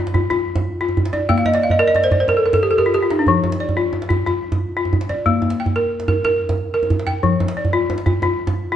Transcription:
Already playing: F4 D5
0.07 djembe slap
0.14 F4, djembe bass
0.30 F4, djembe slap, djembe tone
0.48 djembe slap
0.56 djembe slap, djembe tone, djembe bass
0.64 djembe slap
0.81 F4
0.89 djembe tone
0.97 djembe bass
1.05 djembe slap
1.13 D5, djembe tone
1.29 A#3 G5, djembe bass
1.38 F5, djembe slap
1.45 D#5, djembe tone
1.54 D5, djembe slap
1.61 F5, djembe slap
1.70 D#5, djembe tone, djembe bass
1.79 A#4 D5
1.88 D#5
1.95 D5, djembe tone
2.03 C5, djembe slap
2.11 D5, djembe slap, djembe bass
2.20 C5, djembe slap
2.28 A#4, djembe tone
2.37 A4
2.45 A#4, djembe slap
2.53 A4, djembe slap, djembe tone, djembe bass
2.63 G4
2.71 A4
2.78 G4 A#4, djembe bass
2.86 F4
2.94 G4, djembe slap
3.03 F4
3.10 D#4, djembe slap
3.19 D4
3.26 F3, djembe bass
3.44 djembe tone
3.52 djembe slap
3.60 D5
3.69 djembe tone, djembe bass
3.77 F4
3.93 djembe tone
4.02 djembe slap
4.09 F4, djembe bass
4.26 F4, djembe slap, djembe tone
4.44 djembe slap
4.52 djembe slap, djembe tone, djembe bass
4.60 djembe slap
4.77 F4
4.85 djembe tone
4.93 djembe bass
5.01 djembe slap
5.09 D5, djembe tone
5.26 A#3, djembe bass
5.42 djembe tone
5.50 djembe slap
5.60 G5
5.66 djembe tone, djembe bass
5.76 A#4
6.00 djembe slap
6.08 A#4, djembe bass
6.24 A#4, djembe slap, djembe tone
6.41 djembe slap
6.49 djembe slap, djembe tone, djembe bass
6.58 djembe slap
6.74 A#4
6.83 djembe tone
6.90 djembe bass
6.99 djembe slap
7.07 G5, djembe tone
7.23 F3, djembe bass
7.40 djembe tone
7.48 djembe slap
7.57 D5
7.65 djembe tone, djembe bass
7.73 F4
7.90 djembe tone
7.98 djembe slap
8.06 F4, djembe bass
8.22 F4, djembe slap, djembe tone
8.39 djembe slap
8.47 djembe slap, djembe tone, djembe bass
8.55 djembe slap
8.72 F4

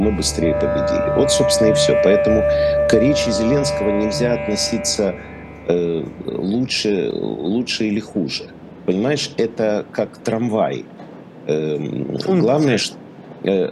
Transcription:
Already playing: G2 D3
0.00 D2
0.40 G2 D5
1.03 D3
1.64 D3
2.26 D2
2.88 G2
3.50 D3
4.13 D3

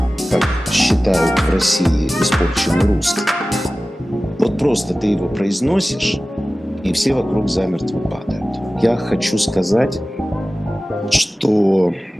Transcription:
Already playing: G#3 B3 C#4 D#4 F#4 G#4 C#5
0.08 shaker
0.18 G#3 B3 C#4 D#4 F#4, open hi-hat, high conga, shaker
0.30 G#3 B3 C#4 D#4 F#4 G#4 C#5, muted slap bass stroke, closed hi-hat, low conga, shaker
0.42 G#1, kick, clap, closed hi-hat, shaker
0.66 G#1 G#3 B3 C#4 D#4 F#4, open hi-hat, shaker
0.79 B1, closed hi-hat, shaker
0.89 muted clean electric guitar stroke, kick, closed hi-hat, shaker
1.02 muted clean electric guitar stroke
1.14 B1 A#3 A#4, open hi-hat, shaker
1.26 G#3 B3 C#4 D#4 F#4, closed hi-hat, shaker
1.38 kick, clap, closed hi-hat, shaker
1.50 B2 G#3 C4 D#4 G5, high conga, shaker
1.61 G4 G#4 C5, cross-stick, open hi-hat, shaker
1.74 closed hi-hat, shaker
1.85 G#1, kick, closed hi-hat, shaker
1.98 shaker
2.09 G#3 C4 D#4 G4 G#4 D#5, open hi-hat, high conga, low conga, shaker
2.21 G#3 C4 D#4 G4 G#4 C5, muted slap bass stroke, cross-stick, closed hi-hat, high conga, low conga, shaker
2.33 D#2, kick, clap, closed hi-hat, shaker
2.56 D#2 G#3 C4 D#4 G5, clap, open hi-hat, shaker
2.58 shaker
2.69 G#1 C4 C5, closed hi-hat, shaker
2.80 muted clean electric guitar stroke, kick, closed hi-hat, shaker
2.92 muted clean electric guitar stroke, shaker
3.04 F4 F5, open hi-hat, shaker
3.17 G#3 C4 D#4 F4 G4 G#4 F5, clap, closed hi-hat, shaker
3.28 F4 F5, clap, closed hi-hat, shaker
3.40 G#3 C4 D#4 F4 G#4 F5 G5, cross-stick
3.51 G4 G#4 C5, muted slap bass stroke, open hi-hat, low conga, shaker
3.64 C2, closed hi-hat, shaker
3.75 A#1 G#4 A#4 C#5
3.99 G#3 A#3 C#4 F4 G#4, high conga, low conga, shaker
4.11 G#3 A#3 C#4 F4 G#4 A#4 C#5, muted slap bass stroke, high conga, low conga, shaker
4.23 G#1, shaker
4.36 shaker
4.46 G#1 G#3 A#3 C#4 F4 G#4
4.60 A#1
4.83 muted clean electric guitar stroke
4.94 A#1 A#3 A#4, muted clean electric guitar stroke
5.07 G#3 A#3 C#4 F4 G#4, muted clean electric guitar stroke
5.18 G#4 A#4 C#5
5.31 A#2 G#3 A#3 C#4 F4 G#4, high conga, shaker
5.43 shaker
5.56 shaker
5.65 D#2 D#4 G#4 C#5, shaker
5.89 G#3 A#3 C#4 D#4 G#4 D#5, high conga, low conga, shaker
6.02 G#3 A#3 C#4 D#4 G#4 C#5, muted slap bass stroke, high conga, low conga, shaker
6.13 C#2, shaker
6.26 C#4 C#5, shaker
6.36 C#2 G#3 A#3 C#4 D#4 G#4
6.50 D#2
6.73 muted clean electric guitar stroke
6.84 D#2, muted clean electric guitar stroke, shaker
6.97 G#3 A#3 C#4 D#4 G#4, muted clean electric guitar stroke, muted slap bass stroke
7.08 A#1 D#4 G#4 C#5 D#5
7.21 G#3 B3 C#4 D#4 F#4
7.32 B1 D#4 G#4 C#5, low conga, shaker
7.57 B1
7.80 G#3 B3 C#4 D#4 F#4, high conga, low conga, shaker
7.92 G#3 B3 C#4 D#4 F#4 G#4 C#5, muted slap bass stroke, high conga, low conga, shaker
8.04 G#1, shaker
8.27 G#1 G#3 B3 C#4 D#4 F#4, shaker
8.41 B1
8.64 muted clean electric guitar stroke
8.75 B1 A#3 A#4, muted clean electric guitar stroke, shaker
8.88 G#3 B3 C#4 D#4 F#4, muted clean electric guitar stroke
8.99 D#4 G#4 C#5
9.11 B2 G#3 C4 D#4 G5, high conga, shaker
9.22 G4 G#4 C5
9.37 shaker
9.47 G#1, shaker
9.70 G#3 C4 D#4 G4 G#4 D#5, high conga, low conga, shaker
9.83 G#3 C4 D#4 G4 G#4 C5, muted slap bass stroke, high conga, low conga, shaker
9.94 D#2, shaker
10.08 shaker
10.18 D#2 G#3 C4 D#4 G5, shaker
10.31 G#1 C4 C5
10.43 shaker
10.54 muted clean electric guitar stroke
10.65 G#1 F4 F5 G#5, muted clean electric guitar stroke, shaker
10.78 F4 F5 G5, muted clean electric guitar stroke
10.89 G#2 F4 G4 G#4 C5 D#5 F5
11.02 G#3 C4 D#4 F4 G4 G#4 F5
11.13 G#1 G#3 C4 D#4 G4 G#4, low conga, shaker

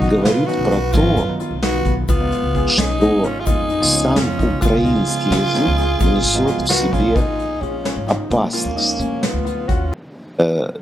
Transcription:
Already playing: B2 D#4 F#4
0.00 D#3 F#3 B3 F#4, kick, closed hi-hat
0.22 B2 F4 B4, snare, closed hi-hat
0.45 D#3 F#3 B3 C#4 D#4 F#4 B4, closed hi-hat
0.58 B1
0.70 F#4, closed hi-hat
0.93 G#1 D#3 F#3 B3 C#4 F4 B4, kick, closed hi-hat, shaker
1.16 F#2, closed hi-hat, shaker
1.28 D#3 F#3 B3 D#4
1.40 F4, closed hi-hat
1.51 B1
1.62 D#4 F#4 B4, snare, closed hi-hat
1.74 D#3 F#3 B3 F4
1.85 B1 B3, kick, closed hi-hat
2.08 C#2 B3 F4, kick, closed hi-hat, shaker
2.20 F3 G#3 B3 D#4
2.32 closed hi-hat
2.43 C#2
2.53 F3 G#3 B3 D#4 G#4, kick, closed hi-hat
2.77 B1 C#4 D#4 G#4, snare, closed hi-hat
3.00 F3 G#3 B3 D#4, closed hi-hat
3.13 G#1
3.23 C#4 F4, closed hi-hat
3.40 F4 G#4
3.46 F2 F3 G#3 B3 D#4 F4 G#4, kick, closed hi-hat, shaker
3.69 D#4, closed hi-hat, shaker
3.80 C#2 F3 G#3 B3 F4
3.92 C#4, closed hi-hat
4.16 F2 C#4 F4, snare, closed hi-hat
4.27 F3 G#3 B3 D#4
4.38 D#4, kick, closed hi-hat
4.50 C#2
4.62 C#2 F4 G#4, kick, closed hi-hat, shaker
4.73 F3 G#3 B3 F4
4.84 D#4, closed hi-hat
4.96 C#3
5.08 F3 G#3 B3 D#4 F4, closed hi-hat, shaker
5.31 C#3, snare, closed hi-hat
5.54 F3 G#3 B3 C#4 D#4, snare, closed hi-hat
5.66 C#2
5.77 G#4, closed hi-hat, shaker
5.99 B1 F3 G#3 B3 D#4 G#4, kick, closed hi-hat, shaker
6.23 G#1, closed hi-hat, shaker
6.35 F3 G#3 B3 D#4
6.46 F#4, snare, closed hi-hat
6.58 C#2
6.69 F4 F#4 B4, snare, closed hi-hat
6.80 F3 G#3 B3 D#4
6.92 B1 C#4 F4 G#4, kick, closed hi-hat
7.15 A#1 D#4 F4 G#4, kick, closed hi-hat
7.39 closed hi-hat
7.61 A#1 C#4 F4 G#4, closed hi-hat
7.84 C#4, snare, closed hi-hat
7.96 G#1
8.07 D#4, snare, closed hi-hat
8.30 A#2 F3 G#3 A#3 C#4, closed hi-hat
8.52 F3 G#3 A#3 C#4 F4, closed hi-hat
8.65 D#2
8.75 F3 G#3 A#3 C#4 D#4, closed hi-hat
8.99 A#2 C#4, closed hi-hat
9.22 B3 F4, snare, closed hi-hat
9.33 D2
9.45 F4, closed hi-hat
9.68 D#2 C#4 F4 F#4, kick, closed hi-hat

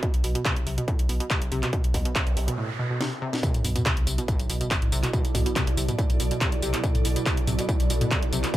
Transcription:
0.03 B2, kick, closed hi-hat
0.14 B1, closed hi-hat
0.24 B1 B2, open hi-hat
0.35 B2, closed hi-hat
0.45 C3, kick, clap, closed hi-hat
0.56 B1, closed hi-hat
0.67 B1 C3, open hi-hat
0.78 B2, closed hi-hat
0.88 A2, kick, closed hi-hat
0.99 B1, closed hi-hat
1.09 B1 B2, open hi-hat
1.20 B2, closed hi-hat
1.30 C3, kick, clap, closed hi-hat
1.42 B1, closed hi-hat
1.52 B1 C3, open hi-hat
1.63 B2, clap, closed hi-hat
1.73 B2, kick, closed hi-hat, noise sweep
1.84 B1, closed hi-hat
1.94 B1 B2, kick, open hi-hat
2.05 B2, closed hi-hat
2.15 C3, kick, clap, closed hi-hat
2.27 B1, closed hi-hat
2.37 B1 C3, open hi-hat
2.48 B2, closed hi-hat
2.58 A2
2.79 B2
2.90 B2
3.01 C3, snare
3.22 C3
3.33 B2, snare
3.43 B2 F#3 E4, kick, closed hi-hat, tambourine, sub drop
3.54 B1, closed hi-hat, tambourine
3.64 B1 B2, open hi-hat, tambourine
3.73 B2 A4, closed hi-hat, mid tom, tambourine
3.85 C3 D5, kick, clap, closed hi-hat, tambourine
3.97 B1, closed hi-hat
4.07 B1 C3, open hi-hat, tambourine
4.18 B2, closed hi-hat, tambourine
4.28 A2, kick, closed hi-hat, mid tom, tambourine
4.39 B1, closed hi-hat, tambourine
4.50 B1 B2, open hi-hat, tambourine
4.61 B2, closed hi-hat, tambourine
4.71 C3, kick, clap, closed hi-hat, tambourine
4.82 B1, closed hi-hat, mid tom
4.92 B1 C3, open hi-hat, tambourine
5.03 B2, clap, closed hi-hat, tambourine
5.13 B2, kick, closed hi-hat, tambourine
5.25 B1, closed hi-hat, tambourine
5.35 B1 B2, kick, open hi-hat, mid tom, tambourine
5.46 B2, closed hi-hat, tambourine
5.56 C3, kick, clap, closed hi-hat, tambourine
5.67 B1, closed hi-hat
5.77 B1 C3, open hi-hat, tambourine
5.89 B2, closed hi-hat, mid tom, tambourine
5.99 A2, kick, closed hi-hat, tambourine
6.10 B1, closed hi-hat, tambourine
6.20 B1 B2, open hi-hat, tambourine
6.31 B2, closed hi-hat, tambourine
6.41 C3, kick, clap, closed hi-hat, mid tom, tambourine
6.52 B1, closed hi-hat
6.62 B1 C3, open hi-hat, tambourine
6.74 B2, clap, closed hi-hat, tambourine
6.84 B2, kick, closed hi-hat, tambourine
6.95 B1, closed hi-hat, mid tom, tambourine
7.05 B1 B2, open hi-hat, tambourine
7.16 B2, closed hi-hat, tambourine
7.26 C3, kick, clap, closed hi-hat, tambourine
7.37 B1, closed hi-hat
7.47 B1 C3, open hi-hat, mid tom, tambourine
7.59 B2, closed hi-hat, tambourine
7.69 A2, kick, closed hi-hat, tambourine
7.80 B1, closed hi-hat, tambourine
7.90 B1 B2, open hi-hat, tambourine
8.01 B2, closed hi-hat, mid tom, tambourine
8.11 C3, kick, clap, closed hi-hat, tambourine
8.22 B1, closed hi-hat
8.32 B1 C3, open hi-hat, tambourine
8.44 B2, clap, closed hi-hat, tambourine

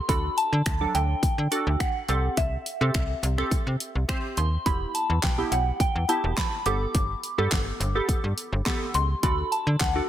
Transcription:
0.09 D2 D4 F#4 A4 B5, kick, closed hi-hat
0.37 A5, closed hi-hat
0.53 D3
0.66 D2, finger snap, kick, closed hi-hat
0.81 F#3 D4 A4
0.95 D2 G5, closed hi-hat
1.23 D3, kick, closed hi-hat
1.38 D3
1.51 D4 F#4 A4, closed hi-hat
1.67 D2
1.80 F#5, finger snap, kick, closed hi-hat
2.09 C2 C4 G4 A4, closed hi-hat
2.37 C2 E5, kick, closed hi-hat
2.66 closed hi-hat
2.81 C3 C4 G4 A4
2.94 C2, finger snap, kick, closed hi-hat
3.23 C2, closed hi-hat
3.38 C4 G4 A4, finger snap
3.51 C3, kick, closed hi-hat
3.67 C3
3.80 closed hi-hat
3.95 C2
4.09 C4 G4 C5, finger snap, kick, closed hi-hat
4.37 D#2 C6, closed hi-hat
4.66 E1 B3 E4 G4 B5, kick, closed hi-hat
4.95 A5, closed hi-hat
5.10 E2
5.23 B1 G5, kick, snare, clap, closed hi-hat
5.38 B3 E4 G4
5.52 B1 F#5, closed hi-hat
5.80 E2 G5, kick, closed hi-hat
5.95 E2
6.09 B3 E4 G4 A5, closed hi-hat
6.24 E1
6.37 B5, kick, snare, clap, closed hi-hat
6.66 G1 B3 G4 A4 D6, closed hi-hat
6.95 G1, kick, closed hi-hat
7.23 closed hi-hat
7.38 G2 B3 G4 A4
7.52 G1, kick, snare, clap, closed hi-hat
7.80 G1, closed hi-hat
7.95 B3 G4 A4
8.09 G2, kick, closed hi-hat
8.24 G2
8.38 closed hi-hat
8.52 G1
8.66 B3 G4 A4, kick, snare, clap, closed hi-hat
8.94 C#2 C6, closed hi-hat
9.23 D2 D4 F#4 A4 B5, kick, closed hi-hat
9.52 A5, closed hi-hat
9.67 D3
9.80 D2 F#5, kick, snare, clap, closed hi-hat
9.95 D4 F#4 A4

